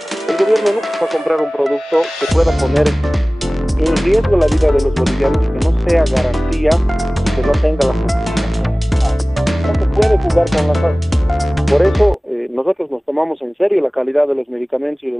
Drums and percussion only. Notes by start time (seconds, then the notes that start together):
0.01 closed hi-hat
0.08 snare, closed hi-hat
0.11 closed hi-hat
0.17 closed hi-hat
0.20 closed hi-hat
0.29 snare
0.39 snare
0.56 snare, closed hi-hat
0.66 snare, closed hi-hat
0.83 snare
0.94 snare
1.11 snare
2.04 snare
2.21 mid tom
2.31 kick, closed hi-hat, crash
2.59 shaker
2.76 closed hi-hat
2.86 snare, closed hi-hat
3.04 snare
3.14 kick, snare
3.41 closed hi-hat
3.69 kick, shaker
3.86 closed hi-hat
3.96 snare, closed hi-hat
4.14 closed hi-hat
4.41 closed hi-hat
4.48 closed hi-hat
4.52 kick, closed hi-hat
4.57 closed hi-hat
4.61 closed hi-hat
4.79 shaker
4.96 closed hi-hat
5.06 snare, closed hi-hat
5.24 snare
5.34 kick
5.62 kick, closed hi-hat
5.89 kick, shaker
6.06 closed hi-hat
6.17 snare, closed hi-hat
6.34 snare, closed hi-hat
6.53 closed hi-hat
6.71 kick, closed hi-hat
6.99 shaker
7.16 closed hi-hat
7.26 snare, closed hi-hat
7.44 snare
7.54 kick, snare
7.81 closed hi-hat
8.09 kick, shaker
8.26 closed hi-hat
8.37 snare, closed hi-hat
8.54 closed hi-hat
8.82 closed hi-hat
8.92 kick, closed hi-hat
8.96 closed hi-hat
9.01 closed hi-hat
9.05 closed hi-hat
9.09 closed hi-hat
9.19 shaker
9.37 closed hi-hat
9.47 snare, closed hi-hat
9.64 snare
9.75 kick
10.02 kick, closed hi-hat
10.30 kick, shaker
10.47 closed hi-hat
10.52 snare
10.58 closed hi-hat
10.75 snare, closed hi-hat
11.02 closed hi-hat
11.12 kick, closed hi-hat
11.40 shaker
11.57 closed hi-hat
11.68 snare, closed hi-hat
11.85 snare
11.95 kick, snare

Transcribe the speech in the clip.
El gobierno no va a comprar un producto que pueda poner en riesgo la vida de los bolivianos y que no sea garantía y que no tenga la certificación necesaria. No se puede jugar con la salud. Por eso eh, nosotros nos tomamos en serio la calidad de los medicamentos y de